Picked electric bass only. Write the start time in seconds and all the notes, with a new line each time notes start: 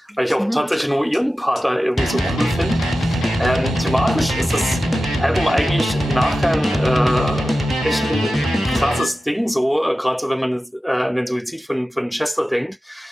1.97 E1
2.09 muted picked electric bass stroke
2.18 F#1
2.30 E1
2.41 B1
2.51 E1
2.61 E1
2.72 E1
2.82 E1
2.92 E1
3.03 E1
3.13 E1
3.24 A1
3.35 E1
3.45 E1
3.55 E1
3.66 E1
3.77 E1
3.88 E1
3.97 E1
4.08 E1
4.19 E1
4.30 C2
4.40 E1
4.50 A1
4.61 C2
4.71 E1
4.83 E1
4.94 E1
5.04 D2
5.14 E1
5.36 D2
5.48 muted picked electric bass stroke
5.57 E2
5.68 D2
5.78 A2
5.90 D2
6.00 D2
6.11 D2
6.21 D2
6.33 D2
6.43 D2
6.53 D2
6.63 G2
6.74 D2
6.85 D2
6.96 D2
7.06 D2
7.17 D2
7.27 D2
7.39 D2
7.50 D2
7.60 D2
7.70 C3
7.81 D2
8.12 A2
8.34 D2
8.45 E2
8.55 G2
8.65 C3
8.76 E1